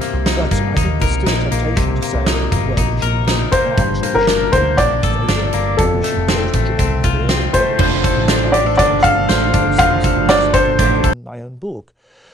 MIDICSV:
0, 0, Header, 1, 6, 480
1, 0, Start_track
1, 0, Tempo, 501253
1, 1695, Time_signature, 4, 2, 24, 8
1, 10661, End_track
2, 0, Start_track
2, 0, Title_t, "Upright piano"
2, 0, Program_c, 0, 0
2, 3368, Note_on_c, 0, 72, 79
2, 3970, Note_on_c, 0, 70, 92
2, 3993, Note_off_c, 0, 72, 0
2, 4330, Note_on_c, 0, 72, 82
2, 4347, Note_off_c, 0, 70, 0
2, 4572, Note_on_c, 0, 74, 88
2, 4583, Note_off_c, 0, 72, 0
2, 5527, Note_on_c, 0, 69, 69
2, 5567, Note_off_c, 0, 74, 0
2, 6937, Note_off_c, 0, 69, 0
2, 7214, Note_on_c, 0, 72, 73
2, 8160, Note_on_c, 0, 74, 82
2, 8206, Note_off_c, 0, 72, 0
2, 8388, Note_off_c, 0, 74, 0
2, 8403, Note_on_c, 0, 74, 89
2, 8643, Note_on_c, 0, 77, 115
2, 8659, Note_off_c, 0, 74, 0
2, 9355, Note_off_c, 0, 77, 0
2, 9370, Note_on_c, 0, 77, 101
2, 9852, Note_on_c, 0, 74, 101
2, 9867, Note_off_c, 0, 77, 0
2, 10088, Note_on_c, 0, 72, 90
2, 10101, Note_off_c, 0, 74, 0
2, 10661, Note_off_c, 0, 72, 0
2, 10661, End_track
3, 0, Start_track
3, 0, Title_t, "Clean electric guitar"
3, 0, Program_c, 1, 27
3, 0, Note_on_c, 1, 48, 65
3, 10, Note_on_c, 1, 58, 47
3, 252, Note_on_c, 1, 63, 53
3, 487, Note_off_c, 1, 58, 0
3, 491, Note_on_c, 1, 58, 52
3, 722, Note_off_c, 1, 63, 0
3, 733, Note_on_c, 1, 63, 60
3, 971, Note_on_c, 1, 70, 59
3, 1197, Note_off_c, 1, 63, 0
3, 1208, Note_on_c, 1, 63, 51
3, 1448, Note_off_c, 1, 58, 0
3, 1451, Note_on_c, 1, 58, 49
3, 1680, Note_off_c, 1, 48, 0
3, 1691, Note_on_c, 1, 48, 70
3, 1933, Note_off_c, 1, 58, 0
3, 1936, Note_on_c, 1, 58, 49
3, 2164, Note_off_c, 1, 63, 0
3, 2175, Note_on_c, 1, 63, 49
3, 2407, Note_off_c, 1, 58, 0
3, 2411, Note_on_c, 1, 58, 52
3, 2643, Note_off_c, 1, 63, 0
3, 2655, Note_on_c, 1, 63, 58
3, 2891, Note_off_c, 1, 70, 0
3, 2895, Note_on_c, 1, 70, 58
3, 3124, Note_off_c, 1, 63, 0
3, 3135, Note_on_c, 1, 63, 50
3, 3375, Note_off_c, 1, 58, 0
3, 3379, Note_on_c, 1, 58, 49
3, 3614, Note_on_c, 1, 43, 70
3, 3617, Note_off_c, 1, 48, 0
3, 3666, Note_off_c, 1, 63, 0
3, 3666, Note_off_c, 1, 70, 0
3, 3667, Note_off_c, 1, 58, 0
3, 3859, Note_on_c, 1, 58, 52
3, 4096, Note_on_c, 1, 62, 53
3, 4328, Note_off_c, 1, 58, 0
3, 4340, Note_on_c, 1, 58, 52
3, 4569, Note_off_c, 1, 62, 0
3, 4581, Note_on_c, 1, 62, 60
3, 4823, Note_on_c, 1, 69, 60
3, 5050, Note_off_c, 1, 62, 0
3, 5061, Note_on_c, 1, 62, 57
3, 5293, Note_off_c, 1, 58, 0
3, 5304, Note_on_c, 1, 58, 57
3, 5538, Note_off_c, 1, 43, 0
3, 5542, Note_on_c, 1, 41, 65
3, 5590, Note_off_c, 1, 62, 0
3, 5591, Note_off_c, 1, 58, 0
3, 5782, Note_on_c, 1, 57, 51
3, 6022, Note_on_c, 1, 60, 54
3, 6262, Note_off_c, 1, 57, 0
3, 6266, Note_on_c, 1, 57, 52
3, 6499, Note_off_c, 1, 60, 0
3, 6503, Note_on_c, 1, 60, 58
3, 6738, Note_off_c, 1, 69, 0
3, 6742, Note_on_c, 1, 65, 59
3, 6977, Note_off_c, 1, 60, 0
3, 6981, Note_on_c, 1, 60, 53
3, 7219, Note_off_c, 1, 57, 0
3, 7223, Note_on_c, 1, 57, 57
3, 7460, Note_on_c, 1, 53, 72
3, 7461, Note_off_c, 1, 65, 0
3, 7463, Note_off_c, 1, 41, 0
3, 7465, Note_on_c, 1, 72, 61
3, 7695, Note_off_c, 1, 60, 0
3, 7698, Note_on_c, 1, 69, 56
3, 7936, Note_off_c, 1, 57, 0
3, 7940, Note_on_c, 1, 62, 60
3, 8171, Note_off_c, 1, 69, 0
3, 8174, Note_on_c, 1, 67, 54
3, 8295, Note_off_c, 1, 67, 0
3, 8295, Note_on_c, 1, 69, 48
3, 8411, Note_off_c, 1, 62, 0
3, 8415, Note_on_c, 1, 62, 64
3, 8642, Note_off_c, 1, 69, 0
3, 8654, Note_on_c, 1, 69, 62
3, 8890, Note_off_c, 1, 72, 0
3, 8894, Note_on_c, 1, 72, 64
3, 9129, Note_off_c, 1, 62, 0
3, 9133, Note_on_c, 1, 62, 55
3, 9358, Note_off_c, 1, 53, 0
3, 9370, Note_on_c, 1, 53, 78
3, 9373, Note_off_c, 1, 72, 0
3, 9377, Note_on_c, 1, 72, 62
3, 9610, Note_off_c, 1, 69, 0
3, 9613, Note_on_c, 1, 69, 56
3, 9847, Note_off_c, 1, 62, 0
3, 9851, Note_on_c, 1, 62, 60
3, 10087, Note_off_c, 1, 69, 0
3, 10091, Note_on_c, 1, 69, 60
3, 10328, Note_off_c, 1, 62, 0
3, 10331, Note_on_c, 1, 62, 70
3, 10566, Note_off_c, 1, 69, 0
3, 10570, Note_on_c, 1, 69, 60
3, 10661, Note_off_c, 1, 53, 0
3, 10661, Note_off_c, 1, 62, 0
3, 10661, Note_off_c, 1, 69, 0
3, 10661, Note_off_c, 1, 72, 0
3, 10661, End_track
4, 0, Start_track
4, 0, Title_t, "Clean electric guitar"
4, 0, Program_c, 2, 27
4, 7457, Note_on_c, 2, 53, 65
4, 7458, Note_on_c, 2, 57, 68
4, 7464, Note_on_c, 2, 62, 73
4, 7468, Note_on_c, 2, 69, 73
4, 7468, Note_on_c, 2, 72, 72
4, 7688, Note_off_c, 2, 72, 0
4, 7699, Note_off_c, 2, 69, 0
4, 7700, Note_off_c, 2, 53, 0
4, 7700, Note_off_c, 2, 57, 0
4, 7700, Note_on_c, 2, 72, 45
4, 7703, Note_off_c, 2, 62, 0
4, 7711, Note_on_c, 2, 69, 43
4, 7723, Note_on_c, 2, 62, 38
4, 7938, Note_off_c, 2, 62, 0
4, 7941, Note_off_c, 2, 72, 0
4, 7943, Note_on_c, 2, 57, 64
4, 7946, Note_off_c, 2, 69, 0
4, 7949, Note_on_c, 2, 62, 62
4, 7960, Note_on_c, 2, 69, 67
4, 7962, Note_on_c, 2, 72, 69
4, 8170, Note_off_c, 2, 72, 0
4, 8180, Note_off_c, 2, 69, 0
4, 8181, Note_on_c, 2, 72, 49
4, 8182, Note_off_c, 2, 57, 0
4, 8185, Note_off_c, 2, 62, 0
4, 8191, Note_on_c, 2, 69, 43
4, 8202, Note_on_c, 2, 62, 37
4, 8416, Note_off_c, 2, 62, 0
4, 8421, Note_off_c, 2, 69, 0
4, 8421, Note_off_c, 2, 72, 0
4, 8421, Note_on_c, 2, 53, 77
4, 8424, Note_on_c, 2, 57, 78
4, 8427, Note_on_c, 2, 62, 84
4, 8432, Note_on_c, 2, 69, 80
4, 8433, Note_on_c, 2, 72, 82
4, 8890, Note_off_c, 2, 57, 0
4, 8894, Note_on_c, 2, 57, 59
4, 8900, Note_off_c, 2, 53, 0
4, 8900, Note_off_c, 2, 62, 0
4, 8904, Note_on_c, 2, 62, 57
4, 8907, Note_off_c, 2, 69, 0
4, 8911, Note_off_c, 2, 72, 0
4, 8911, Note_on_c, 2, 69, 61
4, 8915, Note_on_c, 2, 72, 64
4, 9374, Note_on_c, 2, 53, 75
4, 9379, Note_off_c, 2, 57, 0
4, 9381, Note_off_c, 2, 62, 0
4, 9382, Note_off_c, 2, 69, 0
4, 9382, Note_on_c, 2, 57, 78
4, 9384, Note_on_c, 2, 62, 77
4, 9386, Note_on_c, 2, 69, 87
4, 9387, Note_off_c, 2, 72, 0
4, 9391, Note_on_c, 2, 72, 81
4, 9850, Note_off_c, 2, 57, 0
4, 9854, Note_off_c, 2, 53, 0
4, 9854, Note_on_c, 2, 57, 59
4, 9858, Note_off_c, 2, 62, 0
4, 9861, Note_on_c, 2, 62, 60
4, 9863, Note_off_c, 2, 69, 0
4, 9867, Note_on_c, 2, 69, 65
4, 9869, Note_off_c, 2, 72, 0
4, 9873, Note_on_c, 2, 72, 68
4, 10074, Note_off_c, 2, 72, 0
4, 10085, Note_off_c, 2, 69, 0
4, 10085, Note_on_c, 2, 72, 53
4, 10095, Note_off_c, 2, 57, 0
4, 10097, Note_on_c, 2, 69, 46
4, 10098, Note_off_c, 2, 62, 0
4, 10111, Note_on_c, 2, 62, 42
4, 10329, Note_off_c, 2, 62, 0
4, 10330, Note_off_c, 2, 69, 0
4, 10330, Note_off_c, 2, 72, 0
4, 10333, Note_on_c, 2, 53, 75
4, 10336, Note_on_c, 2, 57, 84
4, 10341, Note_on_c, 2, 62, 82
4, 10342, Note_on_c, 2, 69, 89
4, 10342, Note_on_c, 2, 72, 87
4, 10661, Note_off_c, 2, 53, 0
4, 10661, Note_off_c, 2, 57, 0
4, 10661, Note_off_c, 2, 62, 0
4, 10661, Note_off_c, 2, 69, 0
4, 10661, Note_off_c, 2, 72, 0
4, 10661, End_track
5, 0, Start_track
5, 0, Title_t, "Picked electric bass"
5, 0, Program_c, 3, 34
5, 128, Note_on_c, 3, 36, 83
5, 436, Note_off_c, 3, 36, 0
5, 491, Note_on_c, 3, 43, 66
5, 696, Note_off_c, 3, 43, 0
5, 733, Note_on_c, 3, 39, 82
5, 937, Note_off_c, 3, 39, 0
5, 973, Note_on_c, 3, 36, 79
5, 1177, Note_off_c, 3, 36, 0
5, 1210, Note_on_c, 3, 34, 80
5, 1416, Note_off_c, 3, 34, 0
5, 1451, Note_on_c, 3, 34, 78
5, 1657, Note_off_c, 3, 34, 0
5, 1695, Note_on_c, 3, 36, 81
5, 1900, Note_off_c, 3, 36, 0
5, 2050, Note_on_c, 3, 36, 82
5, 2359, Note_off_c, 3, 36, 0
5, 2414, Note_on_c, 3, 31, 78
5, 2620, Note_off_c, 3, 31, 0
5, 2654, Note_on_c, 3, 34, 79
5, 2860, Note_off_c, 3, 34, 0
5, 2889, Note_on_c, 3, 34, 81
5, 3302, Note_off_c, 3, 34, 0
5, 3614, Note_on_c, 3, 31, 95
5, 3820, Note_off_c, 3, 31, 0
5, 3975, Note_on_c, 3, 31, 80
5, 4284, Note_off_c, 3, 31, 0
5, 4336, Note_on_c, 3, 38, 72
5, 4542, Note_off_c, 3, 38, 0
5, 4578, Note_on_c, 3, 34, 74
5, 4784, Note_off_c, 3, 34, 0
5, 4818, Note_on_c, 3, 33, 73
5, 5024, Note_off_c, 3, 33, 0
5, 5056, Note_on_c, 3, 31, 83
5, 5262, Note_off_c, 3, 31, 0
5, 5300, Note_on_c, 3, 31, 86
5, 5505, Note_off_c, 3, 31, 0
5, 5541, Note_on_c, 3, 29, 92
5, 5746, Note_off_c, 3, 29, 0
5, 5905, Note_on_c, 3, 29, 83
5, 6210, Note_off_c, 3, 29, 0
5, 6262, Note_on_c, 3, 33, 73
5, 6466, Note_off_c, 3, 33, 0
5, 6502, Note_on_c, 3, 36, 74
5, 6706, Note_off_c, 3, 36, 0
5, 6742, Note_on_c, 3, 36, 75
5, 7150, Note_off_c, 3, 36, 0
5, 7461, Note_on_c, 3, 29, 96
5, 7768, Note_off_c, 3, 29, 0
5, 7820, Note_on_c, 3, 33, 82
5, 8390, Note_off_c, 3, 33, 0
5, 8416, Note_on_c, 3, 31, 90
5, 8622, Note_off_c, 3, 31, 0
5, 8657, Note_on_c, 3, 31, 82
5, 8862, Note_off_c, 3, 31, 0
5, 8899, Note_on_c, 3, 33, 89
5, 9103, Note_off_c, 3, 33, 0
5, 9135, Note_on_c, 3, 31, 95
5, 9340, Note_off_c, 3, 31, 0
5, 9375, Note_on_c, 3, 29, 108
5, 9682, Note_off_c, 3, 29, 0
5, 9729, Note_on_c, 3, 31, 84
5, 10301, Note_off_c, 3, 31, 0
5, 10331, Note_on_c, 3, 33, 89
5, 10536, Note_off_c, 3, 33, 0
5, 10572, Note_on_c, 3, 36, 93
5, 10661, Note_off_c, 3, 36, 0
5, 10661, End_track
6, 0, Start_track
6, 0, Title_t, "Drums"
6, 11, Note_on_c, 9, 38, 32
6, 12, Note_on_c, 9, 42, 64
6, 106, Note_off_c, 9, 38, 0
6, 108, Note_off_c, 9, 42, 0
6, 249, Note_on_c, 9, 38, 93
6, 257, Note_on_c, 9, 42, 64
6, 345, Note_off_c, 9, 38, 0
6, 353, Note_off_c, 9, 42, 0
6, 489, Note_on_c, 9, 42, 73
6, 491, Note_on_c, 9, 36, 74
6, 585, Note_off_c, 9, 42, 0
6, 587, Note_off_c, 9, 36, 0
6, 734, Note_on_c, 9, 36, 86
6, 739, Note_on_c, 9, 42, 73
6, 829, Note_off_c, 9, 36, 0
6, 835, Note_off_c, 9, 42, 0
6, 970, Note_on_c, 9, 42, 60
6, 973, Note_on_c, 9, 36, 80
6, 1066, Note_off_c, 9, 42, 0
6, 1068, Note_off_c, 9, 36, 0
6, 1209, Note_on_c, 9, 42, 66
6, 1212, Note_on_c, 9, 38, 77
6, 1305, Note_off_c, 9, 42, 0
6, 1308, Note_off_c, 9, 38, 0
6, 1452, Note_on_c, 9, 42, 63
6, 1547, Note_off_c, 9, 42, 0
6, 1695, Note_on_c, 9, 36, 102
6, 1695, Note_on_c, 9, 42, 71
6, 1791, Note_off_c, 9, 36, 0
6, 1791, Note_off_c, 9, 42, 0
6, 1937, Note_on_c, 9, 42, 70
6, 2033, Note_off_c, 9, 42, 0
6, 2169, Note_on_c, 9, 38, 102
6, 2177, Note_on_c, 9, 42, 66
6, 2265, Note_off_c, 9, 38, 0
6, 2273, Note_off_c, 9, 42, 0
6, 2413, Note_on_c, 9, 42, 77
6, 2414, Note_on_c, 9, 36, 74
6, 2509, Note_off_c, 9, 42, 0
6, 2510, Note_off_c, 9, 36, 0
6, 2655, Note_on_c, 9, 36, 80
6, 2659, Note_on_c, 9, 42, 80
6, 2751, Note_off_c, 9, 36, 0
6, 2754, Note_off_c, 9, 42, 0
6, 2891, Note_on_c, 9, 42, 57
6, 2987, Note_off_c, 9, 42, 0
6, 3135, Note_on_c, 9, 42, 64
6, 3138, Note_on_c, 9, 38, 75
6, 3231, Note_off_c, 9, 42, 0
6, 3234, Note_off_c, 9, 38, 0
6, 3373, Note_on_c, 9, 42, 66
6, 3376, Note_on_c, 9, 36, 83
6, 3468, Note_off_c, 9, 42, 0
6, 3472, Note_off_c, 9, 36, 0
6, 3613, Note_on_c, 9, 42, 68
6, 3616, Note_on_c, 9, 36, 101
6, 3709, Note_off_c, 9, 42, 0
6, 3712, Note_off_c, 9, 36, 0
6, 3859, Note_on_c, 9, 42, 73
6, 3955, Note_off_c, 9, 42, 0
6, 4092, Note_on_c, 9, 38, 94
6, 4101, Note_on_c, 9, 42, 64
6, 4188, Note_off_c, 9, 38, 0
6, 4196, Note_off_c, 9, 42, 0
6, 4333, Note_on_c, 9, 42, 76
6, 4337, Note_on_c, 9, 36, 77
6, 4429, Note_off_c, 9, 42, 0
6, 4433, Note_off_c, 9, 36, 0
6, 4578, Note_on_c, 9, 36, 83
6, 4579, Note_on_c, 9, 42, 80
6, 4674, Note_off_c, 9, 36, 0
6, 4675, Note_off_c, 9, 42, 0
6, 4815, Note_on_c, 9, 42, 60
6, 4819, Note_on_c, 9, 36, 76
6, 4911, Note_off_c, 9, 42, 0
6, 4915, Note_off_c, 9, 36, 0
6, 5059, Note_on_c, 9, 42, 67
6, 5062, Note_on_c, 9, 38, 84
6, 5155, Note_off_c, 9, 42, 0
6, 5158, Note_off_c, 9, 38, 0
6, 5292, Note_on_c, 9, 42, 66
6, 5387, Note_off_c, 9, 42, 0
6, 5539, Note_on_c, 9, 42, 70
6, 5542, Note_on_c, 9, 36, 104
6, 5635, Note_off_c, 9, 42, 0
6, 5637, Note_off_c, 9, 36, 0
6, 5782, Note_on_c, 9, 38, 33
6, 5784, Note_on_c, 9, 42, 73
6, 5877, Note_off_c, 9, 38, 0
6, 5879, Note_off_c, 9, 42, 0
6, 6018, Note_on_c, 9, 38, 95
6, 6027, Note_on_c, 9, 42, 67
6, 6114, Note_off_c, 9, 38, 0
6, 6123, Note_off_c, 9, 42, 0
6, 6257, Note_on_c, 9, 42, 75
6, 6261, Note_on_c, 9, 36, 76
6, 6352, Note_off_c, 9, 42, 0
6, 6357, Note_off_c, 9, 36, 0
6, 6501, Note_on_c, 9, 42, 75
6, 6502, Note_on_c, 9, 36, 78
6, 6597, Note_off_c, 9, 42, 0
6, 6598, Note_off_c, 9, 36, 0
6, 6737, Note_on_c, 9, 42, 61
6, 6742, Note_on_c, 9, 36, 80
6, 6833, Note_off_c, 9, 42, 0
6, 6838, Note_off_c, 9, 36, 0
6, 6979, Note_on_c, 9, 42, 69
6, 6981, Note_on_c, 9, 38, 81
6, 7074, Note_off_c, 9, 42, 0
6, 7077, Note_off_c, 9, 38, 0
6, 7217, Note_on_c, 9, 42, 66
6, 7221, Note_on_c, 9, 36, 74
6, 7312, Note_off_c, 9, 42, 0
6, 7317, Note_off_c, 9, 36, 0
6, 7457, Note_on_c, 9, 49, 84
6, 7462, Note_on_c, 9, 36, 109
6, 7553, Note_off_c, 9, 49, 0
6, 7558, Note_off_c, 9, 36, 0
6, 7701, Note_on_c, 9, 36, 87
6, 7703, Note_on_c, 9, 42, 75
6, 7797, Note_off_c, 9, 36, 0
6, 7798, Note_off_c, 9, 42, 0
6, 7931, Note_on_c, 9, 38, 111
6, 7939, Note_on_c, 9, 42, 72
6, 8027, Note_off_c, 9, 38, 0
6, 8035, Note_off_c, 9, 42, 0
6, 8176, Note_on_c, 9, 42, 81
6, 8271, Note_off_c, 9, 42, 0
6, 8419, Note_on_c, 9, 36, 88
6, 8422, Note_on_c, 9, 42, 86
6, 8514, Note_off_c, 9, 36, 0
6, 8518, Note_off_c, 9, 42, 0
6, 8656, Note_on_c, 9, 42, 62
6, 8658, Note_on_c, 9, 36, 85
6, 8751, Note_off_c, 9, 42, 0
6, 8754, Note_off_c, 9, 36, 0
6, 8897, Note_on_c, 9, 42, 75
6, 8900, Note_on_c, 9, 38, 89
6, 8993, Note_off_c, 9, 42, 0
6, 8996, Note_off_c, 9, 38, 0
6, 9132, Note_on_c, 9, 42, 70
6, 9136, Note_on_c, 9, 36, 90
6, 9227, Note_off_c, 9, 42, 0
6, 9232, Note_off_c, 9, 36, 0
6, 9375, Note_on_c, 9, 42, 79
6, 9376, Note_on_c, 9, 36, 102
6, 9471, Note_off_c, 9, 42, 0
6, 9472, Note_off_c, 9, 36, 0
6, 9616, Note_on_c, 9, 36, 95
6, 9618, Note_on_c, 9, 42, 80
6, 9712, Note_off_c, 9, 36, 0
6, 9714, Note_off_c, 9, 42, 0
6, 9851, Note_on_c, 9, 38, 102
6, 9860, Note_on_c, 9, 42, 70
6, 9947, Note_off_c, 9, 38, 0
6, 9956, Note_off_c, 9, 42, 0
6, 10090, Note_on_c, 9, 42, 87
6, 10092, Note_on_c, 9, 36, 79
6, 10185, Note_off_c, 9, 42, 0
6, 10188, Note_off_c, 9, 36, 0
6, 10332, Note_on_c, 9, 36, 92
6, 10333, Note_on_c, 9, 42, 91
6, 10428, Note_off_c, 9, 36, 0
6, 10429, Note_off_c, 9, 42, 0
6, 10569, Note_on_c, 9, 42, 62
6, 10572, Note_on_c, 9, 36, 84
6, 10661, Note_off_c, 9, 36, 0
6, 10661, Note_off_c, 9, 42, 0
6, 10661, End_track
0, 0, End_of_file